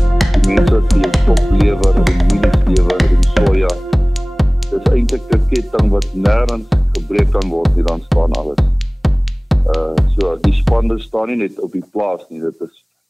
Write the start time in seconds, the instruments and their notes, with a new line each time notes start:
Already playing: sub bass F1, ambient pad F4 C5 F5
0.21 finger snap, kick, high tom
0.34 sub bass D#1, percussion blips
0.44 closed hi-hat
0.57 sub bass F1, high tom, percussion blips
0.67 kick
0.91 sub bass F1, closed hi-hat, high tom
1.04 percussion blips
1.14 sub bass F1, finger snap, kick
1.27 high tom
1.37 closed hi-hat, percussion blips
1.50 sub bass F1
1.60 kick, high tom
1.84 sub bass F1, closed hi-hat
1.97 high tom
2.07 finger snap, kick
2.20 sub bass D#1, percussion blips
2.30 closed hi-hat, high tom
2.43 sub bass F1, percussion blips
2.54 kick
2.67 high tom
2.77 sub bass F1, closed hi-hat
2.90 percussion blips
3.00 sub bass F1, finger snap, kick, high tom
3.23 closed hi-hat
3.37 sub bass F1, high tom, percussion blips
3.47 kick
3.70 closed hi-hat
3.93 kick
4.16 closed hi-hat
4.40 kick
4.63 closed hi-hat
4.86 kick
5.09 closed hi-hat
5.33 kick
5.56 closed hi-hat
5.79 kick
6.02 closed hi-hat
6.26 kick
6.49 closed hi-hat
6.72 kick
6.95 closed hi-hat
7.19 kick
7.42 closed hi-hat
7.65 kick
7.88 closed hi-hat
8.12 kick
8.35 closed hi-hat
8.58 kick
8.81 closed hi-hat
9.05 kick
9.28 closed hi-hat
9.51 kick
9.74 closed hi-hat
9.98 kick
10.21 closed hi-hat
10.44 kick
10.67 kick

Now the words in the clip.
die mense wat vir jou top lewer en mielies lewer en soja dis eintlik 'n ketting wat nêrens gebreek kan word nie dan staan alles. Uh so die spanne staan nie net op die plaas nie, dit is